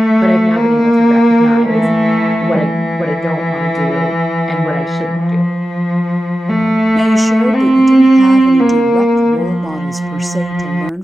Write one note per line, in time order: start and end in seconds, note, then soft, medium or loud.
0.00 0.57 A3 medium
0.56 1.69 A#3 medium
1.68 2.52 E3 soft
1.68 2.55 A3 medium
2.55 5.20 E3 medium
5.20 6.46 F3 medium
6.48 7.53 A3 medium
7.54 8.60 C4 medium
8.59 9.42 A#3 medium
9.42 10.89 F3 medium